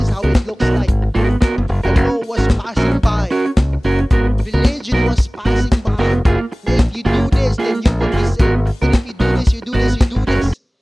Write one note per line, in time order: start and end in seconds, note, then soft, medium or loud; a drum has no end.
0.00 0.11 G#1 loud
0.08 muted clean electric guitar stroke medium
0.08 open hi-hat medium
0.23 0.32 C#2 medium
0.23 0.32 B3 medium
0.23 0.33 F#4 medium
0.23 0.34 A#4 medium
0.23 closed hi-hat soft
0.34 muted clean electric guitar stroke soft
0.34 kick loud
0.34 snare loud
0.34 closed hi-hat medium
0.49 muted clean electric guitar stroke soft
0.60 0.81 B1 loud
0.60 0.81 B3 medium
0.60 0.76 F#4 loud
0.60 0.75 A#4 medium
0.60 open hi-hat medium
0.76 muted clean electric guitar stroke soft
0.76 closed hi-hat soft
0.88 1.08 G#1 loud
0.88 muted clean electric guitar stroke soft
0.88 kick loud
0.88 closed hi-hat medium
1.02 muted clean electric guitar stroke soft
1.15 1.35 G#1 medium
1.15 1.36 B3 medium
1.15 1.29 F#4 medium
1.15 1.28 A#4 loud
1.15 open hi-hat medium
1.29 muted clean electric guitar stroke medium
1.29 closed hi-hat soft
1.41 1.61 B3 medium
1.41 1.56 F#4 medium
1.41 1.55 A#4 medium
1.41 kick loud
1.41 snare loud
1.41 closed hi-hat medium
1.56 1.66 F#1 loud
1.56 muted clean electric guitar stroke soft
1.68 1.80 F#1 medium
1.68 muted clean electric guitar stroke soft
1.68 open hi-hat medium
1.83 1.96 F1 medium
1.83 1.94 C#4 soft
1.83 1.95 F#4 medium
1.83 1.95 A#4 medium
1.83 closed hi-hat soft
1.95 2.07 F#1 loud
1.95 2.15 C#4 medium
1.95 2.10 F#4 medium
1.95 2.08 A#4 medium
1.95 kick loud
1.95 closed hi-hat medium
2.10 muted clean electric guitar stroke soft
2.22 muted clean electric guitar stroke soft
2.22 open hi-hat medium
2.37 2.57 G#1 medium
2.37 2.48 C#4 medium
2.37 2.49 F#4 medium
2.37 2.49 A#4 medium
2.37 closed hi-hat soft
2.49 kick loud
2.49 snare loud
2.49 closed hi-hat medium
2.64 muted clean electric guitar stroke medium
2.77 2.96 A#1 loud
2.77 2.96 C#4 medium
2.77 2.92 F#4 medium
2.77 2.90 A#4 medium
2.77 open hi-hat medium
2.91 muted clean electric guitar stroke soft
2.91 closed hi-hat soft
3.03 3.22 A#1 loud
3.03 muted clean electric guitar stroke soft
3.03 kick loud
3.03 closed hi-hat medium
3.18 muted clean electric guitar stroke soft
3.30 3.50 C#4 medium
3.30 3.46 F#4 medium
3.30 3.45 A#4 medium
3.30 open hi-hat medium
3.46 muted clean electric guitar stroke soft
3.46 closed hi-hat soft
3.57 3.76 C#2 medium
3.57 muted clean electric guitar stroke soft
3.57 kick loud
3.57 snare loud
3.57 closed hi-hat medium
3.73 muted clean electric guitar stroke medium
3.83 4.03 F#1 medium
3.83 4.04 C#4 medium
3.83 4.00 F#4 medium
3.83 3.99 A#4 medium
3.83 open hi-hat medium
3.99 muted clean electric guitar stroke soft
3.99 closed hi-hat soft
4.11 4.41 G#1 loud
4.11 4.31 B3 medium
4.11 4.27 F#4 medium
4.11 4.26 A#4 medium
4.11 kick loud
4.11 closed hi-hat medium
4.27 muted clean electric guitar stroke medium
4.38 muted clean electric guitar stroke soft
4.38 open hi-hat medium
4.53 4.62 C#2 medium
4.53 4.64 B3 soft
4.53 4.65 F#4 medium
4.53 4.65 A#4 medium
4.53 closed hi-hat soft
4.64 kick loud
4.64 snare loud
4.64 closed hi-hat medium
4.80 muted clean electric guitar stroke medium
4.91 5.11 B1 loud
4.91 5.11 B3 medium
4.91 5.07 F#4 medium
4.91 5.06 A#4 loud
4.91 open hi-hat medium
5.06 muted clean electric guitar stroke medium
5.06 closed hi-hat soft
5.18 muted clean electric guitar stroke soft
5.18 kick loud
5.18 closed hi-hat medium
5.34 muted clean electric guitar stroke soft
5.45 5.64 G#1 medium
5.45 5.64 B3 medium
5.45 5.60 F#4 loud
5.45 5.59 A#4 medium
5.45 open hi-hat medium
5.60 muted clean electric guitar stroke soft
5.60 closed hi-hat soft
5.71 muted clean electric guitar stroke soft
5.71 kick loud
5.71 snare loud
5.71 closed hi-hat medium
5.87 5.95 G#1 loud
5.87 muted clean electric guitar stroke medium
5.98 6.14 F#1 loud
5.98 6.18 B3 loud
5.98 6.14 F#4 medium
5.98 6.13 A#4 loud
5.98 open hi-hat medium
6.13 6.22 F1 medium
6.13 muted clean electric guitar stroke soft
6.13 closed hi-hat soft
6.25 6.36 F#1 loud
6.25 6.45 A#3 medium
6.25 6.40 F4 medium
6.25 6.39 G#4 medium
6.25 kick loud
6.25 closed hi-hat medium
6.40 muted clean electric guitar stroke soft
6.52 muted clean electric guitar stroke soft
6.52 open hi-hat medium
6.67 6.87 A#1 medium
6.67 6.78 A#3 soft
6.67 6.79 F4 medium
6.67 6.79 G#4 medium
6.67 closed hi-hat soft
6.78 muted clean electric guitar stroke soft
6.78 kick loud
6.78 snare loud
6.78 closed hi-hat medium
6.95 muted clean electric guitar stroke soft
7.05 7.25 F#1 loud
7.05 7.25 A#3 medium
7.05 7.20 F4 medium
7.05 7.18 G#4 loud
7.05 open hi-hat medium
7.20 muted clean electric guitar stroke soft
7.20 closed hi-hat soft
7.32 7.52 G#1 loud
7.32 muted clean electric guitar stroke soft
7.32 kick loud
7.32 closed hi-hat medium
7.47 muted clean electric guitar stroke medium
7.58 7.78 A#3 medium
7.58 7.74 F4 medium
7.58 7.72 G#4 medium
7.58 open hi-hat medium
7.74 muted clean electric guitar stroke soft
7.74 closed hi-hat soft
7.85 8.05 A#1 loud
7.85 muted clean electric guitar stroke soft
7.85 kick loud
7.85 snare loud
7.85 closed hi-hat medium
8.01 8.11 A#3 medium
8.01 8.13 F4 medium
8.01 8.13 G#4 medium
8.12 8.32 F#1 medium
8.12 8.29 A#3 medium
8.12 8.28 F4 medium
8.12 8.27 G#4 medium
8.12 open hi-hat medium
8.27 muted clean electric guitar stroke soft
8.27 closed hi-hat soft
8.39 8.69 G#1 loud
8.39 8.59 B3 medium
8.39 8.55 F#4 medium
8.39 8.54 A#4 medium
8.39 kick loud
8.39 closed hi-hat medium
8.55 muted clean electric guitar stroke soft
8.66 muted clean electric guitar stroke soft
8.66 open hi-hat medium
8.82 8.90 C#2 medium
8.82 8.92 B3 medium
8.82 8.93 F#4 medium
8.82 8.93 A#4 medium
8.82 closed hi-hat medium
8.93 muted clean electric guitar stroke soft
8.93 kick loud
8.93 snare loud
8.93 closed hi-hat medium
9.09 muted clean electric guitar stroke soft
9.20 9.39 B1 loud
9.20 9.39 B3 medium
9.20 9.36 F#4 medium
9.20 9.34 A#4 loud
9.20 open hi-hat medium
9.35 muted clean electric guitar stroke soft
9.35 closed hi-hat soft
9.47 muted clean electric guitar stroke soft
9.47 kick loud
9.47 closed hi-hat medium
9.62 muted clean electric guitar stroke medium
9.73 9.93 G#1 medium
9.73 9.93 B3 medium
9.73 9.89 F#4 medium
9.73 9.88 A#4 medium
9.73 open hi-hat medium
9.89 muted clean electric guitar stroke soft
9.89 closed hi-hat medium
10.01 muted clean electric guitar stroke soft
10.01 kick loud
10.01 snare loud
10.01 closed hi-hat medium
10.15 10.24 G#1 loud
10.15 muted clean electric guitar stroke soft
10.27 10.38 F#1 medium
10.27 10.47 C#4 medium
10.27 10.42 F#4 medium
10.27 10.41 A#4 medium
10.27 open hi-hat medium
10.42 10.51 F1 medium
10.42 muted clean electric guitar stroke soft
10.42 closed hi-hat soft